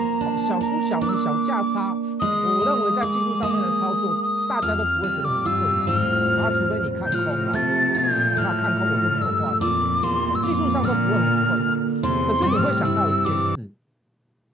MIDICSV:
0, 0, Header, 1, 4, 480
1, 0, Start_track
1, 0, Tempo, 805369
1, 1321, Time_signature, 6, 3, 24, 8
1, 2766, Tempo, 828729
1, 5646, Tempo, 807537
1, 7988, End_track
2, 0, Start_track
2, 0, Title_t, "Tin whistle"
2, 0, Program_c, 0, 75
2, 0, Note_on_c, 0, 82, 73
2, 131, Note_on_c, 0, 81, 72
2, 140, Note_off_c, 0, 82, 0
2, 372, Note_on_c, 0, 82, 74
2, 381, Note_off_c, 0, 81, 0
2, 602, Note_off_c, 0, 82, 0
2, 606, Note_on_c, 0, 86, 75
2, 650, Note_on_c, 0, 88, 62
2, 659, Note_off_c, 0, 86, 0
2, 680, Note_on_c, 0, 86, 77
2, 689, Note_off_c, 0, 88, 0
2, 1139, Note_off_c, 0, 86, 0
2, 1311, Note_on_c, 0, 87, 89
2, 1796, Note_on_c, 0, 86, 82
2, 1805, Note_off_c, 0, 87, 0
2, 2039, Note_off_c, 0, 86, 0
2, 2046, Note_on_c, 0, 87, 82
2, 2090, Note_on_c, 0, 86, 69
2, 2099, Note_off_c, 0, 87, 0
2, 2113, Note_on_c, 0, 87, 88
2, 2122, Note_off_c, 0, 86, 0
2, 2515, Note_off_c, 0, 87, 0
2, 2519, Note_on_c, 0, 87, 83
2, 2759, Note_on_c, 0, 89, 90
2, 2768, Note_off_c, 0, 87, 0
2, 3116, Note_on_c, 0, 86, 79
2, 3125, Note_off_c, 0, 89, 0
2, 3243, Note_on_c, 0, 88, 83
2, 3251, Note_off_c, 0, 86, 0
2, 3475, Note_off_c, 0, 88, 0
2, 3475, Note_on_c, 0, 88, 82
2, 3539, Note_off_c, 0, 88, 0
2, 3539, Note_on_c, 0, 89, 82
2, 4046, Note_off_c, 0, 89, 0
2, 4163, Note_on_c, 0, 91, 64
2, 4219, Note_on_c, 0, 89, 84
2, 4228, Note_off_c, 0, 91, 0
2, 4452, Note_on_c, 0, 93, 80
2, 4461, Note_off_c, 0, 89, 0
2, 4695, Note_on_c, 0, 91, 86
2, 4704, Note_off_c, 0, 93, 0
2, 4934, Note_on_c, 0, 89, 85
2, 4942, Note_off_c, 0, 91, 0
2, 5416, Note_on_c, 0, 88, 82
2, 5424, Note_off_c, 0, 89, 0
2, 5640, Note_off_c, 0, 88, 0
2, 5644, Note_on_c, 0, 86, 84
2, 5897, Note_on_c, 0, 84, 78
2, 5906, Note_off_c, 0, 86, 0
2, 6084, Note_on_c, 0, 88, 56
2, 6092, Note_off_c, 0, 84, 0
2, 6132, Note_on_c, 0, 86, 82
2, 6141, Note_off_c, 0, 88, 0
2, 6381, Note_on_c, 0, 89, 89
2, 6390, Note_off_c, 0, 86, 0
2, 6906, Note_off_c, 0, 89, 0
2, 7087, Note_on_c, 0, 84, 89
2, 7320, Note_on_c, 0, 89, 84
2, 7329, Note_off_c, 0, 84, 0
2, 7555, Note_on_c, 0, 88, 85
2, 7563, Note_off_c, 0, 89, 0
2, 7808, Note_on_c, 0, 86, 88
2, 7817, Note_off_c, 0, 88, 0
2, 7988, Note_off_c, 0, 86, 0
2, 7988, End_track
3, 0, Start_track
3, 0, Title_t, "Steel-string acoustic guitar"
3, 0, Program_c, 1, 25
3, 0, Note_on_c, 1, 53, 69
3, 0, Note_on_c, 1, 58, 71
3, 124, Note_on_c, 1, 62, 50
3, 362, Note_on_c, 1, 70, 55
3, 479, Note_off_c, 1, 53, 0
3, 597, Note_off_c, 1, 62, 0
3, 605, Note_on_c, 1, 62, 60
3, 1319, Note_off_c, 1, 58, 0
3, 1322, Note_on_c, 1, 56, 73
3, 1368, Note_off_c, 1, 62, 0
3, 1559, Note_on_c, 1, 58, 51
3, 1801, Note_off_c, 1, 70, 0
3, 1804, Note_on_c, 1, 68, 60
3, 2035, Note_off_c, 1, 58, 0
3, 2042, Note_on_c, 1, 58, 61
3, 2755, Note_on_c, 1, 41, 70
3, 2765, Note_off_c, 1, 56, 0
3, 2812, Note_off_c, 1, 58, 0
3, 2814, Note_off_c, 1, 68, 0
3, 2994, Note_on_c, 1, 55, 52
3, 3238, Note_on_c, 1, 65, 56
3, 3479, Note_on_c, 1, 53, 57
3, 4200, Note_off_c, 1, 41, 0
3, 4200, Note_off_c, 1, 53, 0
3, 4202, Note_on_c, 1, 53, 68
3, 4250, Note_off_c, 1, 55, 0
3, 4442, Note_on_c, 1, 57, 50
3, 4679, Note_off_c, 1, 65, 0
3, 4681, Note_on_c, 1, 65, 52
3, 4918, Note_off_c, 1, 57, 0
3, 4925, Note_on_c, 1, 57, 56
3, 5645, Note_on_c, 1, 46, 76
3, 5693, Note_off_c, 1, 57, 0
3, 5894, Note_on_c, 1, 58, 52
3, 6130, Note_off_c, 1, 65, 0
3, 6133, Note_on_c, 1, 65, 59
3, 6245, Note_off_c, 1, 53, 0
3, 6373, Note_on_c, 1, 50, 62
3, 7076, Note_off_c, 1, 46, 0
3, 7084, Note_on_c, 1, 48, 78
3, 7126, Note_off_c, 1, 65, 0
3, 7127, Note_off_c, 1, 50, 0
3, 7127, Note_off_c, 1, 58, 0
3, 7315, Note_on_c, 1, 55, 59
3, 7571, Note_on_c, 1, 64, 59
3, 7813, Note_on_c, 1, 52, 66
3, 7988, Note_off_c, 1, 48, 0
3, 7988, Note_off_c, 1, 52, 0
3, 7988, Note_off_c, 1, 55, 0
3, 7988, Note_off_c, 1, 64, 0
3, 7988, End_track
4, 0, Start_track
4, 0, Title_t, "Cello"
4, 0, Program_c, 2, 42
4, 3242, Note_on_c, 2, 43, 69
4, 3487, Note_on_c, 2, 45, 75
4, 3496, Note_off_c, 2, 43, 0
4, 4052, Note_off_c, 2, 45, 0
4, 4168, Note_on_c, 2, 46, 56
4, 4213, Note_on_c, 2, 45, 69
4, 4222, Note_off_c, 2, 46, 0
4, 4459, Note_on_c, 2, 48, 75
4, 4467, Note_off_c, 2, 45, 0
4, 4699, Note_on_c, 2, 46, 74
4, 4708, Note_off_c, 2, 48, 0
4, 4937, Note_on_c, 2, 45, 77
4, 4946, Note_off_c, 2, 46, 0
4, 5408, Note_on_c, 2, 43, 69
4, 5417, Note_off_c, 2, 45, 0
4, 5643, Note_off_c, 2, 43, 0
4, 5646, Note_on_c, 2, 41, 72
4, 5894, Note_on_c, 2, 40, 73
4, 5903, Note_off_c, 2, 41, 0
4, 6087, Note_on_c, 2, 43, 49
4, 6096, Note_off_c, 2, 40, 0
4, 6129, Note_on_c, 2, 41, 75
4, 6138, Note_off_c, 2, 43, 0
4, 6375, Note_on_c, 2, 46, 85
4, 6383, Note_off_c, 2, 41, 0
4, 6903, Note_off_c, 2, 46, 0
4, 7087, Note_on_c, 2, 40, 72
4, 7322, Note_on_c, 2, 45, 74
4, 7331, Note_off_c, 2, 40, 0
4, 7569, Note_on_c, 2, 43, 78
4, 7578, Note_off_c, 2, 45, 0
4, 7806, Note_off_c, 2, 43, 0
4, 7806, Note_on_c, 2, 43, 73
4, 7988, Note_off_c, 2, 43, 0
4, 7988, End_track
0, 0, End_of_file